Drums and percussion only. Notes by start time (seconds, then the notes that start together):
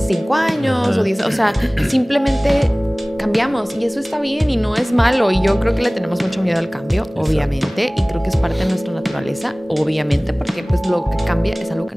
0.13 closed hi-hat
0.48 snare, closed hi-hat
0.84 closed hi-hat
1.19 closed hi-hat
1.54 closed hi-hat
1.78 snare
1.90 closed hi-hat
2.27 open hi-hat
2.49 snare
2.62 kick, closed hi-hat
2.98 closed hi-hat
3.34 snare, closed hi-hat
3.70 closed hi-hat
4.05 closed hi-hat
4.40 kick, closed hi-hat
4.76 snare, closed hi-hat
4.98 kick
5.12 closed hi-hat
5.47 closed hi-hat
5.84 closed hi-hat
6.20 snare, closed hi-hat
6.56 closed hi-hat
6.90 kick, closed hi-hat
7.26 closed hi-hat
7.61 snare, closed hi-hat
7.98 kick, closed hi-hat
8.33 kick, closed hi-hat
8.70 closed hi-hat
9.05 snare, closed hi-hat
9.41 closed hi-hat
9.76 closed hi-hat
10.11 kick, closed hi-hat
10.47 snare, closed hi-hat
10.69 kick
10.84 closed hi-hat
11.19 closed hi-hat
11.56 closed hi-hat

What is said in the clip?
cinco años o diez. O sea, simplemente cambiamos y eso está bien y no es malo. Y yo creo que le tenemos mucho miedo al cambio, obviamente. Y creo que es parte de nuestra naturaleza, obviamente, porque pues lo que cambia es algo que